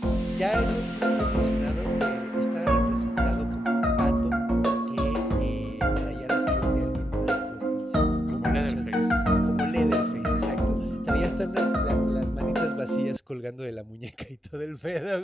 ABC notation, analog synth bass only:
X:1
M:4/4
L:1/16
Q:1/4=91
K:Fphr
V:1 name="Analog synth bass" clef=bass
F,,,3 F,,,3 z2 =A,,,3 F,,, z4 | B,,,3 B,,,3 z2 D,,3 B,,, z4 | A,,,3 A,,,3 z2 C,,3 A,,, z4 | E,,3 E,,3 z2 G,,3 E,, z4 |
F,,,3 F,,,3 z2 =A,,,3 F,,, z4 |]